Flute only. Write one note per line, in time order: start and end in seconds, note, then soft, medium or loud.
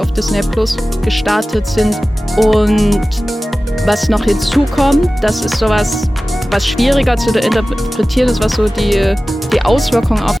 1.03 1.20 F#5 medium
1.78 1.87 F#5 medium
1.92 1.99 F#5 medium
2.28 2.45 F#5 loud
2.67 2.82 G#5 medium
2.92 3.07 F#5 medium
3.42 3.49 D#5 medium
3.53 3.62 D#5 medium
3.67 4.17 D#5 loud
5.03 5.20 F#5 medium
5.78 5.87 F#5 medium
5.92 5.99 F#5 medium
6.28 6.45 F#5 medium
6.78 6.95 G#5 medium
7.17 7.32 A#5 loud
7.42 7.92 C#6 loud
9.03 9.21 F#5 medium
9.78 9.87 F#5 medium
9.93 10.00 F#5 medium
10.28 10.37 F#5 medium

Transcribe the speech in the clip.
auf Disney Plus gestartet sind. Und was noch hinzukommt, das ist sowas, was schwieriger zu interpretieren ist, was so die die Auswirkungen auf